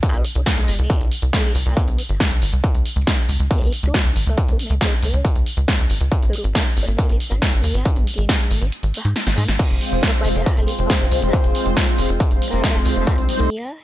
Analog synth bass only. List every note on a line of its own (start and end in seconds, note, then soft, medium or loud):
0.14 0.23 C2 medium
0.36 0.45 C2 medium
0.57 0.66 C2 medium
0.68 0.77 G1 medium
0.79 0.88 C2 medium
1.01 1.10 C2 medium
1.22 1.32 C2 medium
1.55 1.64 C2 loud
1.66 1.75 C2 medium
1.88 1.97 C2 medium
2.10 2.19 G1 medium
2.31 2.40 C2 medium
2.42 2.51 G1 medium
2.53 2.62 C2 medium
2.75 2.84 C#2 medium
2.96 3.05 C#2 medium
3.29 3.38 C#2 medium
3.40 3.49 C#2 medium
3.62 3.71 C#2 medium
3.83 3.93 C#2 medium
4.05 4.14 C#2 medium
4.16 4.25 G#1 medium
4.27 4.36 C#2 medium
4.49 4.58 C#2 medium
4.70 4.79 C#2 medium
5.03 5.12 C#2 medium
5.14 5.23 C#2 medium
5.35 5.45 C#2 medium
5.57 5.66 C#2 medium
5.79 5.88 C#2 medium
5.90 5.99 G#1 medium
6.01 6.10 C#2 medium
6.23 6.32 G#1 medium
6.44 6.53 G#1 medium
6.77 6.86 G#1 medium
6.88 6.97 G#1 medium
7.09 7.19 G#1 medium
7.31 7.40 G#1 medium
7.53 7.62 G#1 medium
7.64 7.73 D#2 medium
7.74 7.84 G#1 medium
7.96 8.05 G#1 medium
8.18 8.27 G#1 medium
8.51 8.60 G#1 medium
8.62 8.71 G#1 medium
8.83 8.92 G#1 medium
9.05 9.14 G#2 medium
9.27 9.36 G#1 medium
9.38 9.47 G#2 medium
9.49 9.58 G#1 medium
9.70 9.79 F1 medium
9.92 10.01 F1 medium
10.25 10.34 F1 medium
10.35 10.45 F1 medium
10.57 10.66 F1 medium
10.79 10.88 F1 medium
11.01 11.10 F1 medium
11.12 11.21 C2 medium
11.22 11.32 F1 medium
11.44 11.53 F1 medium
11.66 11.75 F1 medium
11.98 12.08 F1 loud
12.09 12.19 F1 medium
12.31 12.40 F1 medium
12.53 12.62 F1 medium
12.75 12.84 F1 medium
12.86 12.95 C2 medium
12.96 13.06 F1 medium
13.18 13.27 C2 medium
13.40 13.49 C2 medium